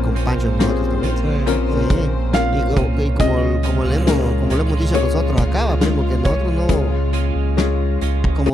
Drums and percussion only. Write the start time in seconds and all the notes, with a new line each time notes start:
0.16 closed hi-hat
0.60 snare, closed hi-hat
1.03 closed hi-hat
1.47 closed hi-hat
1.90 kick, closed hi-hat
2.34 snare, closed hi-hat
2.76 kick, closed hi-hat
3.20 kick, closed hi-hat
3.63 closed hi-hat
4.07 snare, closed hi-hat
4.50 closed hi-hat
4.94 closed hi-hat
5.37 kick, closed hi-hat
5.81 snare, closed hi-hat
6.25 kick, closed hi-hat
6.69 kick, closed hi-hat
7.13 closed hi-hat
7.58 snare, closed hi-hat
8.01 closed hi-hat
8.24 kick
8.46 closed hi-hat